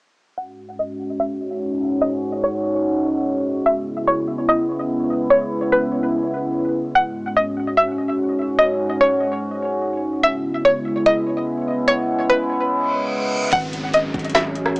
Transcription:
0.38 3.63 G#2 medium
0.38 10.20 G#3 medium
0.38 3.63 C#4 medium
0.38 3.63 F#4 medium
0.38 0.76 F#5 loud
0.79 1.17 D#5 medium
1.20 1.58 E5 medium
2.01 2.40 D#5 loud
2.44 3.63 C#5 medium
3.66 6.92 C#3 medium
3.66 6.92 B3 medium
3.66 6.92 E4 medium
3.66 4.05 E5 medium
4.07 4.46 C#5 medium
4.49 4.87 D#5 medium
5.30 5.69 C#5 loud
5.72 6.91 B4 medium
6.95 10.21 G#2 medium
6.95 10.21 C#4 medium
6.95 10.21 F#4 medium
6.95 7.34 F#5 loud
7.37 7.75 D#5 medium
7.77 8.16 E5 medium
8.59 8.98 D#5 loud
9.01 10.20 C#5 medium
10.23 13.49 C#3 medium
10.23 13.49 G#3 medium
10.23 13.49 B3 medium
10.23 13.49 E4 medium
10.23 10.62 E5 medium
10.65 11.04 C#5 medium
11.06 11.45 D#5 loud
11.88 12.27 C#5 loud
12.30 13.49 B4 medium
12.70 reverse cymbal medium
13.53 14.12 G#1 loud
13.53 14.80 F#3 medium
13.53 14.80 G#3 medium
13.53 14.80 C#4 medium
13.53 13.91 F#5 loud
13.53 kick loud
13.53 closed hi-hat medium
13.53 downlifter medium
13.73 closed hi-hat medium
13.93 14.32 D#5 medium
13.93 closed hi-hat medium
14.14 14.57 G#1 loud
14.14 kick medium
14.14 closed hi-hat soft
14.19 closed hi-hat medium
14.24 closed hi-hat medium
14.30 closed hi-hat medium
14.35 14.73 E5 medium
14.35 snare loud
14.35 closed hi-hat medium
14.55 14.80 A1 loud
14.55 closed hi-hat medium
14.66 cross-stick loud
14.76 closed hi-hat medium

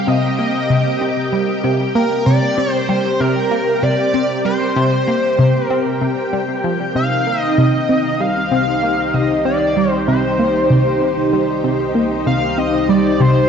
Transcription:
0.00 7.92 C4 medium
0.00 6.96 G4 medium
0.00 8.39 A#4 medium
0.00 7.99 G5 medium
0.07 0.27 C3 medium
0.07 1.64 D#5 medium
0.39 0.59 A#3 medium
0.70 0.82 C3 medium
1.01 1.21 C4 medium
1.33 1.53 G3 medium
1.64 1.84 C3 medium
1.95 2.15 A#3 medium
1.95 2.24 A#4 loud
2.26 2.38 C3 medium
2.26 2.71 D5 loud
2.58 2.78 C4 medium
2.71 2.89 C5 loud
2.89 3.09 G3 medium
2.89 3.22 C5 loud
3.20 3.40 C3 medium
3.20 3.84 A#4 loud
3.51 3.71 A#3 medium
3.83 3.95 C3 medium
3.83 4.45 D5 loud
4.14 4.34 C4 medium
4.45 4.65 G3 medium
4.45 5.65 C5 loud
4.76 4.96 C3 medium
5.08 5.28 A#3 medium
5.39 5.51 C3 medium
5.65 6.29 A#4 loud
5.70 5.90 C4 medium
6.01 6.13 C3 medium
6.33 6.45 G3 medium
6.64 6.94 F3 medium
6.95 13.48 C2 medium
6.95 7.15 C3 loud
6.95 13.48 D#4 medium
6.95 13.48 G4 medium
6.95 7.41 F5 loud
6.95 13.48 G5 medium
7.27 7.47 A#3 medium
7.41 7.58 D#5 loud
7.58 7.70 C3 medium
7.58 8.22 D#5 loud
7.89 8.09 C4 medium
8.08 13.48 G4 medium
8.08 13.48 C5 medium
8.20 8.40 G3 medium
8.20 9.15 F5 loud
8.52 8.71 C3 medium
8.83 9.03 A#3 medium
9.14 9.26 C3 medium
9.14 9.45 D#5 loud
9.45 9.65 C4 medium
9.45 9.90 D5 loud
9.77 9.96 G3 medium
9.90 10.04 C5 loud
10.08 10.28 C3 loud
10.08 11.60 C5 medium
10.39 10.59 A#3 medium
10.70 10.82 C3 medium
11.01 11.21 C4 medium
11.33 11.53 G3 medium
11.64 11.84 C3 loud
11.95 12.15 A#3 medium
12.27 12.38 C3 medium
12.27 12.60 F5 loud
12.58 12.78 C4 medium
12.58 12.91 D#5 loud
12.89 13.09 G3 medium
12.89 13.22 D5 medium
13.20 13.40 C3 medium
13.20 13.48 C5 loud

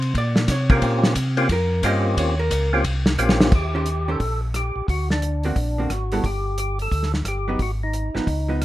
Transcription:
0.00 0.14 C3 loud
0.00 0.14 C5 medium
0.00 ride medium
0.15 0.48 A#2 medium
0.15 0.48 D5 loud
0.15 kick soft
0.15 ride medium
0.36 snare medium
0.48 0.81 C3 loud
0.48 0.71 C#5 loud
0.48 kick soft
0.48 snare soft
0.48 hi-hat pedal medium
0.48 ride medium
0.70 1.14 A#3 medium
0.70 1.14 C4 medium
0.70 1.14 C#4 medium
0.70 1.14 F4 medium
0.70 1.14 G4 medium
0.70 1.03 A#4 medium
0.70 kick medium
0.70 ride medium
0.82 1.15 A#2 medium
0.82 kick soft
0.82 ride medium
1.03 snare medium
1.15 1.49 C3 loud
1.15 kick soft
1.15 hi-hat pedal medium
1.15 ride medium
1.37 1.49 A#3 medium
1.37 1.48 C4 medium
1.37 1.49 C#4 medium
1.37 1.49 F4 medium
1.37 1.49 G4 medium
1.37 ride medium
1.49 1.82 F2 medium
1.49 1.83 A#4 loud
1.49 kick soft
1.49 ride medium
1.83 2.16 G2 loud
1.83 2.35 A#3 medium
1.83 2.35 C4 medium
1.83 2.35 C#4 medium
1.83 2.35 F4 medium
1.83 2.35 G4 medium
1.83 2.16 D#5 loud
1.83 kick soft
1.83 hi-hat pedal medium
1.83 ride medium
2.17 2.50 D#2 medium
2.17 2.39 C#5 medium
2.17 kick soft
2.17 ride medium
2.39 2.71 A#4 loud
2.50 2.84 C#2 loud
2.50 kick soft
2.50 hi-hat pedal medium
2.50 ride medium
2.73 2.84 A#3 medium
2.73 2.84 C4 medium
2.73 2.84 C#4 medium
2.73 2.84 F4 medium
2.73 2.84 G4 loud
2.84 3.17 C2 medium
2.84 kick soft
2.84 ride medium
3.06 snare medium
3.18 3.51 A#1 loud
3.18 3.53 A#3 medium
3.18 3.53 C4 medium
3.18 3.53 C#4 medium
3.18 3.53 F4 medium
3.18 3.53 G4 medium
3.18 hi-hat pedal medium
3.29 snare medium
3.41 snare loud
3.52 4.17 D#2 medium
3.52 4.11 G4 medium
3.52 kick medium
3.52 crash medium
3.75 3.85 D#3 medium
3.75 3.86 C#4 medium
3.75 3.86 G4 medium
3.75 3.86 C5 medium
3.86 closed hi-hat soft
4.08 4.19 D#3 medium
4.08 4.19 C#4 medium
4.08 4.20 G4 medium
4.08 4.41 A4 loud
4.08 4.20 C5 medium
4.20 4.72 A#1 medium
4.20 kick soft
4.20 open hi-hat soft
4.54 4.87 G4 medium
4.54 cross-stick medium
4.54 closed hi-hat medium
4.76 4.82 A#1 soft
4.88 5.52 D2 medium
4.88 5.09 F#4 medium
4.88 kick soft
4.88 open hi-hat soft
5.10 5.93 D4 medium
5.10 snare soft
5.22 closed hi-hat soft
5.43 5.55 D3 medium
5.43 5.55 A#3 medium
5.43 5.56 C4 medium
5.43 5.56 F#4 medium
5.43 open hi-hat soft
5.56 5.87 A#1 medium
5.56 kick soft
5.56 open hi-hat soft
5.78 5.89 D3 medium
5.78 5.90 A#3 medium
5.78 5.90 C4 medium
5.78 5.90 F#4 medium
5.89 6.21 G#1 medium
5.89 6.25 F#4 medium
5.89 cross-stick medium
5.89 closed hi-hat soft
6.12 6.23 G3 medium
6.12 6.23 B3 medium
6.12 6.23 E4 medium
6.12 6.23 A4 medium
6.12 open hi-hat soft
6.24 6.88 G1 medium
6.24 6.58 G4 medium
6.24 kick soft
6.24 open hi-hat soft
6.58 6.79 G4 medium
6.58 closed hi-hat medium
6.79 7.12 A4 medium
6.79 open hi-hat soft
6.91 7.23 D2 medium
6.91 kick soft
6.91 open hi-hat soft
7.03 snare soft
7.14 snare soft
7.25 7.56 G1 medium
7.25 7.62 G4 medium
7.25 cross-stick medium
7.25 closed hi-hat medium
7.48 7.58 F#3 medium
7.48 7.59 B3 medium
7.48 7.59 D#4 medium
7.59 8.11 G#1 medium
7.59 7.71 F#4 medium
7.59 kick soft
7.59 open hi-hat soft
7.83 8.64 D#4 medium
7.93 closed hi-hat soft
8.15 8.21 G#1 soft
8.15 8.26 F3 medium
8.15 8.26 B3 medium
8.15 8.26 D#4 medium
8.15 snare soft
8.27 8.64 C#2 medium
8.27 kick soft
8.27 open hi-hat soft
8.48 8.60 F3 medium
8.48 8.60 B3 medium
8.48 8.60 D#4 medium

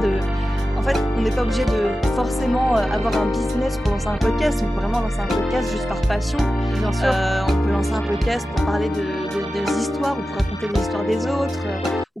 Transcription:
0.00 1.63 G1 medium
0.00 0.91 G2 medium
0.00 2.00 F3 medium
0.00 2.03 A#3 soft
0.00 0.55 D4 medium
0.00 2.00 D4 soft
0.00 0.55 F4 medium
0.00 0.56 G4 medium
0.00 2.00 G4 medium
0.00 0.95 A4 soft
0.00 0.56 A#4 medium
0.00 2.00 F5 soft
0.00 4.18 G5 soft
0.00 2.02 D6 medium
0.22 closed hi-hat soft
0.58 closed hi-hat soft
0.93 1.64 D4 medium
0.93 1.31 F4 soft
0.93 1.31 G4 soft
0.93 1.31 A4 medium
0.93 cross-stick medium
0.93 closed hi-hat soft
1.31 closed hi-hat soft
1.49 1.66 C5 soft
1.67 2.01 F#1 medium
1.67 1.85 F4 soft
1.67 1.85 D5 soft
1.67 kick medium
1.67 closed hi-hat soft
1.85 2.20 A4 soft
1.85 2.20 F5 soft
2.03 3.81 G1 medium
2.03 3.09 G2 medium
2.03 4.18 D#3 medium
2.03 4.18 A#3 soft
2.03 2.73 C4 medium
2.03 4.18 C4 soft
2.03 2.73 D#4 medium
2.03 2.73 G4 medium
2.03 4.18 G4 medium
2.03 2.74 A#4 medium
2.03 4.19 D#5 soft
2.03 4.19 C6 medium
2.03 kick medium
2.03 closed hi-hat medium
2.40 closed hi-hat soft
2.76 closed hi-hat soft
3.12 3.82 C4 medium
3.12 3.82 D#4 soft
3.12 3.83 G4 soft
3.12 3.83 A#4 medium
3.12 cross-stick medium
3.12 closed hi-hat soft
3.49 closed hi-hat soft
3.85 4.19 E1 medium
3.85 kick medium
3.85 closed hi-hat soft
4.20 5.26 F1 medium
4.20 5.29 F3 medium
4.20 4.91 A#3 medium
4.20 5.31 A#3 soft
4.20 4.91 D4 medium
4.20 5.31 D4 soft
4.20 4.92 F4 medium
4.20 4.28 A4 soft
4.20 4.92 A#4 medium
4.20 5.29 D5 medium
4.20 6.37 F5 soft
4.20 5.29 D6 medium
4.20 kick medium
4.20 closed hi-hat medium
4.28 5.34 A#4 medium
4.58 closed hi-hat soft
4.94 closed hi-hat soft
5.29 5.99 F1 medium
5.29 6.37 F3 medium
5.29 6.00 C4 medium
5.29 6.39 C4 soft
5.29 6.00 D#4 soft
5.29 6.39 D#4 soft
5.29 6.00 F4 soft
5.29 6.39 A4 medium
5.29 6.01 A4 medium
5.29 6.39 D#5 medium
5.29 6.39 A5 soft
5.29 6.39 C6 medium
5.29 cross-stick medium
5.29 closed hi-hat soft
5.66 closed hi-hat soft
6.03 6.37 A1 medium
6.03 kick medium
6.03 closed hi-hat soft
6.38 7.44 A#1 medium
6.38 7.44 A#2 soft
6.38 7.46 F3 medium
6.38 7.46 A#3 soft
6.38 7.47 D4 soft
6.38 7.09 D4 medium
6.38 7.09 F4 medium
6.38 7.48 G4 medium
6.38 7.10 G4 medium
6.38 7.10 A#4 medium
6.38 10.72 D5 soft
6.38 8.56 F5 soft
6.38 7.48 G5 soft
6.38 10.72 A#5 medium
6.38 kick medium
6.38 closed hi-hat medium
6.75 closed hi-hat soft
7.12 closed hi-hat soft
7.47 8.17 D2 medium
7.47 8.53 D3 soft
7.47 8.57 F3 soft
7.47 8.56 A#3 soft
7.47 8.18 D4 medium
7.47 8.57 D4 soft
7.47 8.18 F4 medium
7.47 8.57 G#4 medium
7.47 8.18 G#4 soft
7.47 8.19 A#4 medium
7.47 8.56 G#5 soft
7.47 cross-stick medium
7.47 closed hi-hat soft
7.85 closed hi-hat soft
8.21 8.55 D2 medium
8.21 kick medium
8.21 closed hi-hat soft
8.56 10.35 D#2 medium
8.56 10.71 D#3 medium
8.56 9.62 D#3 medium
8.56 10.71 A#3 soft
8.56 9.27 D4 medium
8.56 9.27 D#4 medium
8.56 10.71 G4 medium
8.56 9.27 G4 medium
8.56 9.27 A#4 medium
8.56 10.71 D5 medium
8.56 10.73 G5 soft
8.56 kick medium
8.56 closed hi-hat medium
8.94 closed hi-hat soft
9.31 closed hi-hat soft
9.65 10.36 D4 medium
9.65 10.36 D#4 medium
9.65 10.37 G4 soft
9.65 10.37 A#4 medium
9.65 cross-stick medium
9.65 closed hi-hat soft
10.03 closed hi-hat soft
10.40 10.73 E2 medium
10.40 kick medium
10.40 closed hi-hat soft
10.74 12.04 F2 medium
10.74 12.04 F3 medium
10.74 11.45 C4 medium
10.74 12.04 C4 medium
10.74 12.04 D#4 soft
10.74 11.45 D#4 medium
10.74 11.45 F4 medium
10.74 10.82 G#4 soft
10.74 11.46 A4 medium
10.74 12.04 C5 medium
10.74 12.04 F5 soft
10.74 12.04 A5 medium
10.74 kick medium
10.74 closed hi-hat medium
10.81 12.04 A4 medium
11.12 closed hi-hat soft
11.49 closed hi-hat soft
11.83 12.04 C4 medium
11.83 12.04 D#4 medium
11.83 12.04 F4 soft
11.83 11.91 G4 medium
11.83 cross-stick medium
11.83 closed hi-hat soft
11.91 12.04 A4 medium

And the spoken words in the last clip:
de en fait, on n'est pas obligé de forcément euh, avoir un business pour lancer un podcast. On peut vraiment lancer un podcast juste par passion. Bien sûr. Euh, on peut lancer un podcast pour parler de, des histoires ou pour raconter les histoires des autres euh, ou